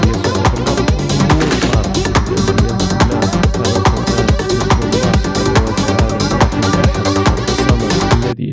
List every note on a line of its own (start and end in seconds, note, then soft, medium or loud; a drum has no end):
0.00 1.72 G3 medium
0.00 1.75 F4 medium
0.00 0.10 C5 loud
0.00 kick loud
0.00 closed hi-hat medium
0.00 tambourine soft
0.14 0.21 G2 medium
0.14 0.17 F3 medium
0.14 0.20 D4 medium
0.14 closed hi-hat medium
0.14 tambourine soft
0.24 0.31 G2 loud
0.24 0.31 C5 medium
0.24 cross-stick medium
0.24 open hi-hat medium
0.24 tambourine loud
0.35 0.42 G2 medium
0.35 0.42 D4 medium
0.35 closed hi-hat medium
0.35 tambourine soft
0.45 0.49 G3 medium
0.45 0.52 D4 medium
0.45 kick loud
0.45 clap loud
0.45 closed hi-hat medium
0.45 tambourine medium
0.55 0.63 B1 medium
0.55 0.63 C5 medium
0.55 closed hi-hat medium
0.55 tambourine soft
0.67 0.74 B1 loud
0.67 0.70 G3 medium
0.67 0.74 D4 medium
0.67 clap soft
0.67 open hi-hat loud
0.67 tambourine medium
0.77 0.84 B1 medium
0.77 0.84 D4 medium
0.77 0.81 G4 loud
0.77 closed hi-hat medium
0.77 tambourine soft
0.88 0.94 G#3 medium
0.88 0.95 C5 medium
0.88 kick loud
0.88 cross-stick soft
0.88 closed hi-hat medium
0.88 tambourine soft
0.88 swell medium
0.99 1.06 G1 medium
0.99 1.06 D4 medium
0.99 open hi-hat medium
0.99 tambourine soft
1.09 1.16 G1 loud
1.09 1.16 D4 medium
1.09 open hi-hat loud
1.09 tambourine medium
1.20 1.27 G1 loud
1.20 1.26 G3 loud
1.20 1.27 D4 medium
1.20 clap soft
1.20 closed hi-hat medium
1.20 tambourine soft
1.30 1.34 G3 medium
1.30 kick loud
1.30 snare medium
1.30 clap loud
1.30 closed hi-hat medium
1.30 tambourine soft
1.40 1.48 B1 medium
1.40 1.48 D4 medium
1.40 1.45 G4 medium
1.40 snare medium
1.40 closed hi-hat medium
1.40 tambourine soft
1.40 zap medium
1.52 1.59 B1 loud
1.52 1.55 G#3 medium
1.52 1.59 G4 medium
1.52 snare medium
1.52 open hi-hat loud
1.52 tambourine medium
1.62 1.70 B1 loud
1.62 1.66 F3 medium
1.62 1.69 D4 medium
1.62 snare medium
1.62 closed hi-hat medium
1.62 tambourine soft
1.73 1.79 G3 medium
1.73 8.32 G3 medium
1.73 8.32 D4 medium
1.73 1.80 G4 loud
1.73 8.32 G4 medium
1.73 kick loud
1.73 cross-stick soft
1.73 closed hi-hat medium
1.73 tambourine medium
1.73 impact medium
1.83 1.91 G1 medium
1.83 1.87 F3 medium
1.83 1.91 G3 medium
1.83 closed hi-hat medium
1.83 tambourine soft
1.94 2.02 G1 loud
1.94 2.01 G4 loud
1.94 open hi-hat loud
1.94 tambourine loud
2.00 8.32 G4 medium
2.05 2.12 G1 medium
2.05 2.12 G3 medium
2.05 8.32 D6 medium
2.05 cross-stick medium
2.05 closed hi-hat medium
2.05 tambourine soft
2.16 2.19 G3 medium
2.16 2.23 G3 medium
2.16 kick loud
2.16 clap loud
2.16 closed hi-hat medium
2.16 tambourine medium
2.26 2.33 G1 medium
2.26 2.33 G4 loud
2.26 closed hi-hat medium
2.26 tambourine soft
2.37 2.44 G1 loud
2.37 2.40 G3 medium
2.37 2.44 G3 medium
2.37 8.32 G5 loud
2.37 open hi-hat loud
2.37 tambourine medium
2.48 2.55 G2 medium
2.48 2.55 G3 medium
2.48 2.51 G4 loud
2.48 cross-stick soft
2.48 closed hi-hat medium
2.48 tambourine soft
2.58 2.64 G#3 medium
2.58 2.65 G4 medium
2.58 kick loud
2.58 closed hi-hat medium
2.58 tambourine medium
2.69 2.76 G1 medium
2.69 2.76 G3 medium
2.69 closed hi-hat medium
2.69 tambourine soft
2.80 2.87 G1 loud
2.80 2.86 G3 medium
2.80 open hi-hat loud
2.80 tambourine loud
2.90 2.97 G1 loud
2.90 2.97 G3 medium
2.90 cross-stick soft
2.90 closed hi-hat medium
2.90 tambourine soft
3.01 3.07 G3 medium
3.01 kick loud
3.01 clap loud
3.01 closed hi-hat medium
3.01 tambourine medium
3.11 3.19 G1 medium
3.11 3.18 G3 medium
3.11 3.20 D4 medium
3.11 closed hi-hat medium
3.11 tambourine soft
3.22 3.29 G2 loud
3.22 3.26 G3 medium
3.22 3.29 F4 medium
3.22 cross-stick medium
3.22 open hi-hat loud
3.22 tambourine loud
3.33 3.40 G1 loud
3.33 3.41 F3 loud
3.33 3.40 G3 medium
3.33 closed hi-hat medium
3.33 tambourine soft
3.43 3.49 G3 medium
3.43 3.50 D5 loud
3.43 kick loud
3.43 closed hi-hat medium
3.43 tambourine medium
3.54 3.61 G2 medium
3.54 3.58 F3 medium
3.54 3.61 G4 medium
3.54 closed hi-hat medium
3.54 tambourine soft
3.65 3.72 G2 loud
3.65 3.72 D5 loud
3.65 cross-stick soft
3.65 open hi-hat loud
3.65 tambourine medium
3.75 3.82 G2 medium
3.75 3.82 G4 medium
3.75 closed hi-hat medium
3.75 tambourine soft
3.86 3.89 G3 medium
3.86 3.93 G4 medium
3.86 kick loud
3.86 clap loud
3.86 closed hi-hat medium
3.86 tambourine medium
3.97 4.04 B1 medium
3.97 4.03 D5 loud
3.97 closed hi-hat medium
3.97 tambourine soft
4.07 4.14 B1 loud
4.07 4.11 G3 medium
4.07 4.14 G4 medium
4.07 cross-stick soft
4.07 open hi-hat loud
4.07 tambourine loud
4.18 4.25 B1 medium
4.18 4.21 G4 loud
4.18 4.25 G4 medium
4.18 closed hi-hat medium
4.18 tambourine soft
4.28 4.34 G#3 medium
4.28 4.35 D5 medium
4.28 kick loud
4.28 closed hi-hat medium
4.28 tambourine medium
4.39 4.46 G#1 medium
4.39 4.46 G4 medium
4.39 cross-stick medium
4.39 open hi-hat medium
4.39 tambourine soft
4.49 4.57 G#1 medium
4.49 4.57 G4 medium
4.49 open hi-hat loud
4.49 tambourine medium
4.60 4.67 G#1 medium
4.60 4.67 G4 medium
4.60 clap soft
4.60 closed hi-hat medium
4.60 tambourine soft
4.71 4.77 G3 medium
4.71 kick loud
4.71 clap loud
4.71 closed hi-hat medium
4.71 tambourine medium
4.82 4.89 G1 medium
4.82 4.90 D4 medium
4.82 4.89 G4 medium
4.82 cross-stick soft
4.82 closed hi-hat medium
4.82 tambourine soft
4.92 4.99 G1 loud
4.92 4.96 G3 medium
4.92 4.99 C5 medium
4.92 open hi-hat loud
4.92 tambourine loud
5.03 5.10 G1 loud
5.03 5.12 F3 loud
5.03 5.10 G4 medium
5.03 closed hi-hat medium
5.03 tambourine soft
5.13 5.19 G3 medium
5.13 5.20 C5 loud
5.13 kick loud
5.13 closed hi-hat medium
5.13 tambourine medium
5.24 5.31 G1 medium
5.24 5.28 F3 medium
5.24 5.31 D4 medium
5.24 cross-stick soft
5.24 closed hi-hat medium
5.24 tambourine soft
5.35 5.42 G1 loud
5.35 5.42 C5 loud
5.35 open hi-hat loud
5.35 tambourine medium
5.45 5.53 G1 medium
5.45 5.52 D4 medium
5.45 closed hi-hat medium
5.45 tambourine soft
5.56 5.60 G3 medium
5.56 5.63 D4 medium
5.56 kick loud
5.56 cross-stick medium
5.56 clap loud
5.56 closed hi-hat medium
5.56 tambourine medium
5.67 5.74 G1 medium
5.67 5.74 C5 loud
5.67 closed hi-hat medium
5.67 tambourine soft
5.77 5.85 G1 loud
5.77 5.81 G3 medium
5.77 5.84 D4 medium
5.77 open hi-hat loud
5.77 tambourine medium
5.88 5.95 G2 medium
5.88 5.95 D4 medium
5.88 5.92 G4 loud
5.88 closed hi-hat medium
5.88 tambourine soft
5.99 6.05 G#3 medium
5.99 6.06 C5 loud
5.99 kick loud
5.99 cross-stick soft
5.99 closed hi-hat medium
5.99 tambourine medium
6.09 6.16 G1 medium
6.09 6.16 D4 medium
6.09 closed hi-hat medium
6.09 tambourine soft
6.20 6.27 G1 loud
6.20 6.27 D4 medium
6.20 open hi-hat loud
6.20 tambourine loud
6.30 6.38 G1 medium
6.30 6.37 D4 medium
6.30 closed hi-hat soft
6.30 tambourine soft
6.41 6.47 G3 medium
6.41 kick loud
6.41 cross-stick soft
6.41 clap loud
6.41 closed hi-hat medium
6.41 tambourine medium
6.52 6.59 G1 medium
6.52 6.59 D4 medium
6.52 6.61 D4 medium
6.52 closed hi-hat medium
6.52 tambourine soft
6.62 6.70 G2 loud
6.62 6.66 G3 medium
6.62 6.69 B4 medium
6.62 open hi-hat loud
6.62 tambourine loud
6.73 6.80 G1 loud
6.73 6.82 F3 loud
6.73 6.80 D4 medium
6.73 cross-stick medium
6.73 closed hi-hat medium
6.73 tambourine soft
6.83 6.90 G3 medium
6.83 6.91 D5 loud
6.83 kick loud
6.83 closed hi-hat medium
6.83 tambourine medium
6.94 7.02 G2 medium
6.94 6.98 F3 medium
6.94 7.01 G4 medium
6.94 closed hi-hat medium
6.94 tambourine soft
7.05 7.12 G2 loud
7.05 7.12 D5 loud
7.05 open hi-hat loud
7.05 tambourine loud
7.16 7.23 G2 medium
7.16 7.23 G4 medium
7.16 cross-stick soft
7.16 closed hi-hat medium
7.16 tambourine soft
7.26 7.30 G3 medium
7.26 7.33 G4 medium
7.26 kick loud
7.26 clap loud
7.26 closed hi-hat medium
7.26 tambourine soft
7.37 7.44 B1 medium
7.37 7.44 D5 loud
7.37 closed hi-hat soft
7.37 tambourine soft
7.47 7.55 B1 loud
7.47 7.51 G3 medium
7.47 7.54 G4 medium
7.47 open hi-hat loud
7.47 tambourine loud
7.58 7.65 B1 medium
7.58 7.65 G4 medium
7.58 7.62 G4 loud
7.58 cross-stick soft
7.58 closed hi-hat soft
7.58 tambourine soft
7.69 7.75 G#3 medium
7.69 7.76 B4 medium
7.69 kick loud
7.69 closed hi-hat medium
7.69 tambourine soft
7.79 7.87 G#1 medium
7.79 7.86 G4 medium
7.79 open hi-hat medium
7.79 tambourine soft
7.90 7.97 G1 loud
7.90 7.99 F3 medium
7.90 7.97 G4 medium
7.90 cross-stick medium
7.90 open hi-hat loud
7.90 tambourine loud
8.01 8.08 G1 loud
8.01 8.08 G4 medium
8.01 clap soft
8.01 closed hi-hat medium
8.01 tambourine soft
8.11 8.15 G4 medium
8.11 kick loud
8.11 clap loud
8.11 closed hi-hat medium
8.11 tambourine medium
8.22 8.29 G1 medium
8.22 8.31 G3 medium
8.22 8.29 G4 medium
8.22 closed hi-hat soft
8.22 tambourine soft